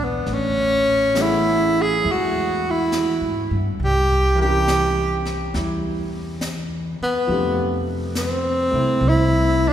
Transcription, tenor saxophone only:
0.04 0.35 B3 medium
0.33 1.23 C#4 medium
1.22 1.83 E4 medium
1.82 2.13 G#4 medium
2.11 2.72 F#4 medium
2.70 3.55 E4 medium
3.84 4.37 G4 loud
4.42 5.23 G4 loud
7.03 7.84 B3 medium
8.18 9.10 C4 loud
9.09 9.70 E4 loud
9.68 9.72 D4 medium

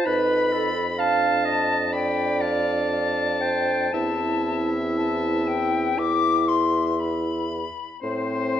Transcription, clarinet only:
0.06 0.54 B4 loud
0.53 0.85 A4 loud
0.98 1.46 F5 loud
1.45 1.92 D#5 loud
1.92 3.42 D5 loud
3.41 3.93 C5 loud
3.93 7.48 E4 medium
8.53 8.60 A4 medium

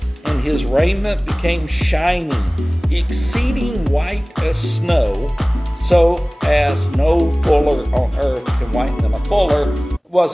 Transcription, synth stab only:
0.52 1.41 A3 medium
0.52 1.41 C#4 medium
0.52 1.41 D4 medium
0.52 1.41 F#4 medium
1.44 1.80 A3 medium
1.44 1.80 C#4 medium
1.44 1.80 D4 medium
1.44 1.80 F#4 medium
2.58 3.06 G#3 medium
2.58 3.07 B3 medium
2.58 3.07 D4 medium
2.58 3.07 F#4 medium
3.09 3.46 G#3 medium
3.09 3.46 B3 medium
3.09 3.46 D4 medium
3.09 3.46 F#4 medium
3.49 3.58 G#3 medium
3.49 3.58 B3 medium
3.49 3.58 D4 medium
3.49 3.58 B4 medium
3.60 3.75 G#3 medium
3.60 3.75 B3 medium
3.60 3.75 D4 medium
3.60 3.76 F#4 medium
4.63 5.51 B3 medium
4.63 5.51 C#4 medium
4.63 5.51 E4 medium
4.63 5.51 F#4 medium
5.54 5.90 B3 medium
5.54 5.90 C#4 medium
5.54 5.90 E4 medium
5.54 5.90 F#4 medium
6.68 7.17 A3 medium
6.68 7.17 C#4 medium
6.68 7.17 E4 medium
6.68 7.17 G#4 loud
7.19 7.56 A3 medium
7.19 7.56 C#4 medium
7.19 7.56 E4 medium
7.19 7.56 G#4 medium
7.59 7.68 A3 medium
7.59 7.68 C#4 medium
7.59 7.68 E4 medium
7.59 7.68 B4 medium
7.71 7.86 A3 medium
7.71 7.86 C#4 medium
7.71 7.86 E4 medium
7.71 7.86 G#4 medium
8.73 9.61 A3 medium
8.73 9.61 C#4 medium
8.73 9.61 D4 medium
8.73 9.62 F#4 medium
9.64 9.97 A3 medium
9.64 9.97 C#4 medium
9.64 9.97 D4 medium
9.64 9.97 F#4 medium

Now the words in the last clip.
and his raiment became shining, exceeding white as snow, so as no fuller on earth can whiten them. A fuller was